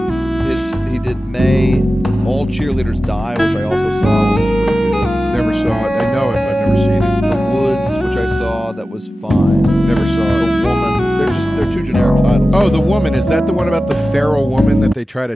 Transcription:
0.00 1.34 F#3 medium
0.00 1.35 G#3 medium
0.00 1.38 B3 medium
0.00 1.35 C#4 medium
0.00 1.36 E4 medium
0.00 0.11 F#4 medium
0.06 0.59 B1 medium
0.06 1.07 E4 medium
0.06 cajon slap medium
0.29 cajon slap soft
0.40 cajon bass medium
0.61 muted upright bass stroke soft
0.61 cajon slap soft
0.73 1.36 G1 medium
0.73 cajon slap loud
0.97 cajon slap soft
1.07 cajon bass medium
1.29 cajon slap soft
1.38 2.02 F#1 loud
1.38 3.99 F#3 medium
1.38 3.99 G#3 medium
1.38 3.99 B3 medium
1.38 4.00 C#4 medium
1.38 4.00 F#4 medium
1.38 cajon slap medium
1.60 cajon slap soft
1.73 cajon bass medium
1.94 cajon slap soft
2.05 2.68 G#1 medium
2.05 cajon slap loud
2.26 cajon slap soft
2.39 cajon slap soft
2.59 cajon bass medium
2.70 3.23 E1 loud
2.70 cajon slap medium
2.93 cajon slap soft
3.04 cajon bass medium
3.24 muted upright bass stroke soft
3.24 cajon slap soft
3.36 4.00 F#1 medium
3.36 3.53 E4 medium
3.36 cajon slap loud
3.59 cajon slap soft
3.69 4.06 F#4 medium
3.69 cajon slap soft
4.01 4.66 G#1 loud
4.01 6.62 F#3 medium
4.01 6.62 G#3 medium
4.01 6.62 A#3 medium
4.01 6.63 C#4 medium
4.01 6.63 D#4 medium
4.01 cajon bass loud
4.05 4.38 G#4 loud
4.23 cajon slap soft
4.37 4.95 A#4 loud
4.37 cajon bass medium
4.57 cajon slap soft
4.68 5.31 C2 medium
4.68 cajon slap loud
4.89 cajon slap soft
4.93 5.07 G#4 medium
5.02 5.37 F4 medium
5.02 cajon bass medium
5.23 cajon slap soft
5.34 5.86 A#1 medium
5.34 5.67 D#4 medium
5.34 cajon slap medium
5.56 cajon slap soft
5.67 6.31 C#4 medium
5.67 cajon bass medium
5.88 muted upright bass stroke soft
5.88 cajon slap soft
6.00 6.64 A1 medium
6.00 cajon slap loud
6.24 cajon slap soft
6.34 6.97 C#4 medium
6.34 cajon bass loud
6.56 cajon slap soft
6.65 7.29 G#1 medium
6.65 9.25 F#3 medium
6.65 9.26 G#3 medium
6.65 9.26 A#3 medium
6.65 9.27 C#4 medium
6.65 6.76 F4 medium
6.65 cajon slap soft
6.74 9.30 F#4 medium
6.87 cajon slap soft
7.00 7.20 F4 medium
7.00 cajon bass medium
7.21 7.36 D#4 medium
7.21 cajon slap soft
7.32 7.98 A#1 medium
7.32 7.91 C#4 medium
7.32 cajon slap loud
7.52 cajon slap soft
7.66 cajon slap soft
7.86 8.03 D#4 medium
7.86 cajon bass medium
7.97 8.50 C2 loud
7.97 cajon slap medium
8.01 8.66 F#4 medium
8.20 cajon slap soft
8.31 cajon bass medium
8.52 muted upright bass stroke soft
8.52 cajon slap soft
9.29 9.93 F#1 loud
9.29 11.89 F#3 medium
9.29 11.90 G#3 medium
9.29 11.90 B3 medium
9.29 11.90 C#4 medium
9.29 9.39 D#4 medium
9.29 cajon bass loud
9.38 11.94 E4 medium
9.51 cajon slap soft
9.64 10.67 E4 medium
9.64 cajon bass medium
9.85 cajon slap soft
9.96 10.59 C#2 medium
9.96 cajon slap loud
10.17 cajon slap soft
10.30 cajon bass loud
10.50 cajon slap soft
10.62 11.25 B1 loud
10.62 11.00 G#4 loud
10.84 cajon slap soft
10.95 cajon bass medium
10.99 11.32 F#4 loud
11.27 11.91 G1 loud
11.27 11.84 E4 medium
11.27 cajon slap loud
11.51 cajon slap soft
11.62 cajon bass loud
11.84 cajon slap soft
11.93 12.57 F#1 loud
11.93 14.53 F#3 medium
11.93 14.53 G#3 medium
11.93 12.28 B3 medium
11.93 14.54 B3 medium
11.93 14.54 C#4 medium
11.93 14.55 D#5 medium
11.93 cajon slap soft
12.16 cajon slap soft
12.26 12.60 G#3 medium
12.26 cajon bass medium
12.50 cajon slap soft
12.59 13.23 C#2 medium
12.59 12.90 B3 medium
12.59 cajon slap loud
12.81 cajon slap soft
12.88 12.94 C4 medium
12.93 13.25 C#4 medium
12.93 cajon slap soft
13.14 cajon bass medium
13.25 13.89 D#2 medium
13.25 13.60 E4 loud
13.25 cajon slap medium
13.48 cajon slap soft
13.58 14.79 C#4 medium
13.58 cajon bass medium
13.79 cajon slap soft
13.91 14.55 A1 medium
13.91 cajon slap loud
14.15 cajon slap soft
14.25 cajon slap soft
14.47 cajon slap soft
14.56 14.94 G#1 loud
14.56 14.94 F#3 medium
14.56 14.94 G#3 medium
14.56 14.94 A#3 medium
14.56 14.94 C#4 medium
14.56 14.94 D#4 medium
14.56 cajon bass loud
14.78 cajon slap soft

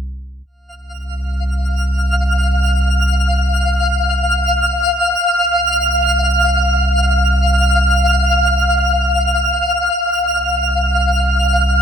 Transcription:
0.00 0.42 C2 medium
0.45 5.16 C2 medium
0.45 9.92 F5 medium
0.45 9.91 F6 medium
5.19 9.89 C2 medium
9.92 11.82 C2 medium
9.92 11.82 F5 medium
9.92 11.82 F6 medium

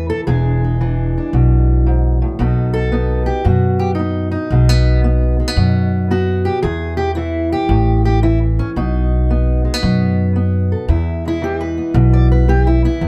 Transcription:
0.00 0.10 E2 medium
0.00 0.25 A2 medium
0.00 0.27 E3 medium
0.10 0.20 A4 medium
0.27 1.17 E1 medium
0.27 1.86 E2 medium
0.27 0.80 E3 soft
0.27 0.63 G#3 soft
0.27 0.80 D4 medium
0.27 2.39 G#4 medium
0.64 2.40 G#3 soft
0.81 2.39 E3 medium
0.81 1.16 D4 medium
1.18 2.38 D4 soft
1.33 2.22 B1 medium
1.33 2.39 B2 medium
1.87 2.21 G#2 medium
2.22 2.39 A2 medium
2.39 3.28 B1 medium
2.39 3.45 B2 medium
2.39 2.92 B3 soft
2.39 2.93 D#4 medium
2.39 2.73 A4 soft
2.74 3.26 A4 loud
2.92 3.99 B3 medium
2.92 3.44 D#4 medium
3.26 3.44 G4 loud
3.45 4.34 F#2 medium
3.45 4.51 B2 medium
3.45 3.94 F#4 medium
3.79 3.90 G4 medium
3.95 4.30 D#4 medium
3.99 4.52 B3 medium
4.31 6.09 D#4 medium
4.50 5.40 B1 medium
4.50 5.56 B2 medium
4.50 4.69 G#3 soft
4.69 5.03 B3 soft
5.04 5.39 B3 medium
5.40 5.48 G#3 soft
5.48 6.09 B3 soft
5.57 6.46 F#2 loud
5.57 6.63 B2 medium
6.11 6.61 B3 medium
6.11 6.64 F#4 medium
6.45 6.62 G4 medium
6.63 7.53 E2 medium
6.63 7.69 E2 medium
6.63 6.97 G#4 loud
6.97 7.15 G4 loud
7.15 8.21 E3 medium
7.15 7.51 E4 medium
7.52 8.04 G4 loud
7.69 8.59 A1 loud
7.69 8.74 A2 medium
8.05 8.23 G4 medium
8.22 8.76 E3 medium
8.22 8.39 E4 medium
8.59 8.70 C#4 medium
8.76 9.66 B1 medium
8.76 9.81 B2 medium
8.76 10.89 D#4 medium
9.30 9.64 B3 medium
9.65 9.74 G#3 soft
9.74 10.35 B3 soft
9.82 10.72 F#2 loud
9.82 10.89 B2 medium
10.36 10.87 B3 medium
10.72 10.87 A4 soft
10.88 11.78 E2 medium
10.88 13.00 E2 medium
10.88 11.27 E4 soft
11.25 13.08 G#3 soft
11.25 11.44 E4 loud
11.42 12.48 E3 medium
11.42 11.61 G4 medium
11.61 12.13 B4 medium
11.78 12.48 B3 soft
11.94 12.84 B1 loud
11.94 12.48 B2 medium
12.13 12.31 D5 medium
12.32 12.49 B4 medium
12.48 13.08 E3 medium
12.48 12.66 G4 loud
12.67 12.84 E4 medium
12.85 13.01 B3 medium
12.85 13.08 E4 medium
13.01 13.08 E2 medium
13.01 13.08 B3 medium

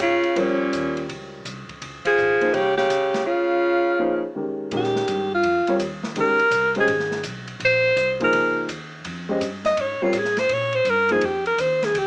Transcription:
0.00 0.22 G#2 medium
0.00 0.39 C#3 medium
0.00 0.42 F4 medium
0.00 hi-hat pedal soft
0.00 ride medium
0.23 muted upright bass stroke soft
0.23 ride soft
0.36 0.72 F2 medium
0.36 1.09 A#2 medium
0.36 1.37 G3 medium
0.36 1.38 F4 medium
0.36 1.38 A#4 medium
0.36 1.37 C5 medium
0.36 1.38 C#5 medium
0.36 ride medium
0.40 1.11 C#4 medium
0.73 1.08 D#2 medium
0.73 hi-hat pedal soft
0.73 ride medium
0.97 ride soft
1.09 1.44 C#2 medium
1.09 ride medium
1.45 1.67 C2 medium
1.45 hi-hat pedal soft
1.45 ride medium
1.69 muted upright bass stroke soft
1.69 kick soft
1.69 ride soft
1.82 2.03 C#2 medium
1.82 ride medium
2.05 2.56 F3 medium
2.05 2.56 G#4 medium
2.05 muted upright bass stroke soft
2.05 kick medium
2.05 ride medium
2.17 2.40 G#1 medium
2.17 hi-hat pedal soft
2.41 2.52 F3 medium
2.41 2.52 A#3 medium
2.41 2.52 D#4 medium
2.41 2.53 G#4 medium
2.41 2.53 C5 medium
2.41 muted upright bass stroke soft
2.41 ride soft
2.53 2.89 C2 medium
2.53 2.77 C#3 medium
2.53 2.77 G4 medium
2.53 ride soft
2.77 3.23 C#3 medium
2.77 3.23 G4 medium
2.77 snare soft
2.90 3.25 C#2 medium
2.90 hi-hat pedal soft
2.90 ride medium
3.14 snare soft
3.14 ride soft
3.26 4.30 C#3 medium
3.26 4.31 F4 medium
3.99 4.20 F3 medium
3.99 4.20 A#3 medium
3.99 4.20 D#4 medium
3.99 4.21 G#4 medium
3.99 4.21 C5 medium
4.35 4.70 D#3 soft
4.35 4.71 G#3 soft
4.35 4.71 C#4 soft
4.35 4.72 G4 soft
4.35 4.72 A#4 medium
4.71 5.06 A#2 medium
4.71 5.27 D#3 medium
4.71 5.27 G#3 medium
4.71 5.27 C#4 medium
4.71 5.27 G4 medium
4.71 5.27 A#4 medium
4.71 ride medium
4.77 5.30 G4 medium
4.83 snare soft
4.96 snare soft
5.07 5.42 G2 medium
5.07 hi-hat pedal medium
5.07 ride medium
5.34 5.78 F4 medium
5.43 5.65 F2 medium
5.43 ride medium
5.67 5.79 G3 medium
5.67 5.79 C4 medium
5.67 5.79 F4 medium
5.67 5.79 A#4 medium
5.67 5.79 C#5 medium
5.67 muted upright bass stroke soft
5.67 ride soft
5.79 6.14 D#2 medium
5.79 hi-hat pedal medium
5.79 ride medium
6.03 snare soft
6.15 6.37 C#2 medium
6.15 6.37 D#3 medium
6.15 6.37 G#3 medium
6.15 6.38 C#4 medium
6.15 6.38 G4 medium
6.15 6.38 A#4 medium
6.15 ride medium
6.20 6.74 A#4 medium
6.39 muted upright bass stroke soft
6.39 ride soft
6.51 6.86 C2 medium
6.51 hi-hat pedal medium
6.51 ride medium
6.75 6.87 G#3 medium
6.75 6.87 C#4 medium
6.75 6.87 G4 medium
6.75 6.88 C5 medium
6.75 6.88 D#5 medium
6.75 ride soft
6.80 7.23 G#4 medium
6.87 7.23 G#1 medium
6.87 ride medium
6.99 snare soft
7.11 snare soft
7.23 7.59 B1 medium
7.23 hi-hat pedal medium
7.23 ride medium
7.47 ride soft
7.60 7.95 A#1 medium
7.60 ride medium
7.65 8.19 C5 loud
7.96 8.32 C2 medium
7.96 hi-hat pedal medium
7.96 ride medium
8.20 8.66 F3 medium
8.20 8.66 A#3 medium
8.20 8.67 D#4 medium
8.20 8.67 G#4 medium
8.20 8.67 C5 medium
8.20 ride soft
8.24 8.68 A#4 medium
8.33 8.67 C#2 medium
8.33 ride medium
8.68 9.03 D#2 medium
8.68 hi-hat pedal medium
8.68 ride medium
9.05 9.40 F2 medium
9.05 ride medium
9.29 9.40 G#3 medium
9.29 9.40 C#4 medium
9.29 9.41 G4 medium
9.29 9.41 C5 medium
9.29 9.41 D#5 medium
9.40 9.76 G2 medium
9.40 hi-hat pedal medium
9.40 ride medium
9.65 9.82 D#5 medium
9.65 snare soft
9.65 ride soft
9.77 9.99 G#2 medium
9.77 10.05 C#5 medium
9.77 ride medium
10.01 10.13 G3 medium
10.01 10.13 C4 medium
10.01 10.13 F4 medium
10.01 10.20 F4 medium
10.01 10.14 A#4 medium
10.01 10.14 C#5 medium
10.01 muted upright bass stroke soft
10.13 10.48 A2 medium
10.13 hi-hat pedal medium
10.13 ride medium
10.18 10.41 G#4 medium
10.25 snare soft
10.37 10.55 C5 medium
10.37 snare soft
10.37 ride soft
10.49 10.84 A#2 medium
10.49 ride medium
10.53 10.77 C#5 medium
10.73 10.91 C5 medium
10.73 ride soft
10.85 11.20 G2 medium
10.85 hi-hat pedal medium
10.85 ride medium
10.89 11.13 A#4 medium
11.09 11.21 F3 medium
11.09 11.21 A#3 medium
11.09 11.22 D#4 medium
11.09 11.22 G#4 medium
11.09 11.27 G#4 medium
11.09 11.22 C5 medium
11.09 ride soft
11.21 11.57 F2 medium
11.21 ride medium
11.26 11.46 G4 medium
11.46 11.62 A#4 medium
11.46 ride soft
11.58 11.93 D#2 medium
11.58 11.86 C5 medium
11.58 hi-hat pedal medium
11.58 ride medium
11.82 12.00 G#4 medium
11.82 snare soft
11.82 ride soft
11.94 12.07 C#2 medium
11.94 ride medium
11.99 12.07 G4 medium

